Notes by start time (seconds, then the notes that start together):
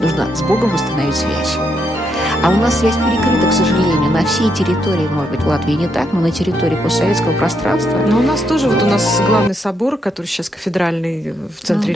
Already playing: G3
0.00 C2 C3 G3 D#4 G4 A4 C5 A5 A6
0.18 G4 G5 G6
0.36 G3 D#4 G4 C5 C6 C7
0.71 A4 A5 A6
0.89 G4 G5 G6
0.99 D#4 D#5 D#6
1.06 D#2 G3 C4 D#4 G4 C5
1.76 G3 D#4 G4 C5 G5 G6
1.95 A3 F4 F5 F6
2.12 D#2 A#3 C4 D#4 G4 C5 G5 G6
2.29 A4 A5 A6
2.47 A#3 C4 D#4 G4 A#4 C5 A#5 A#6
2.65 G4 G5 G6
2.82 A#3 C4 D#4 G4 C5 G5 G6
2.99 D4 A#4 A#5 A#6
3.16 F1 F2 A3 C4 D#4 F4 A4 C5 A5 A6
3.72 A#4 A#5 A#6
3.89 A3 C4 D#4 F4 C5 C6 C7
4.24 G1 G2 A#3 D4 A4 A#4 A5 A6
4.42 G4 G5 G6
4.60 A#3 D4 A#4 A#5 A#6
4.79 G4 G5 G6
4.97 A#3 D4 A#4 D5 D6
5.02 D4
5.17 D#4 D#5 D#6
5.36 F1 F2 A#3 D4 F4 G4 A#4 G5 G6
5.76 A3 A#3 D4 F4 A#4 F5 F6
5.96 A#3
6.14 F1 F2 A3 C4 D4 F4 C5
6.22 F2
6.31 F2 C4
6.38 F2
6.52 A#1 A#2 A#3 D4 G4 A#4 G5
6.70 F4 F5
6.88 A#4 A#5
7.07 A4 A5
7.24 G4 G5
7.44 F4 F5
7.53 D#4 D#5
7.62 C2 C3 A3 F4 A4
8.34 C5
8.69 A#1 A#2 A#3 D4 G4 G5
8.87 F4 F5
9.05 A#4 A#5
9.40 G4 G5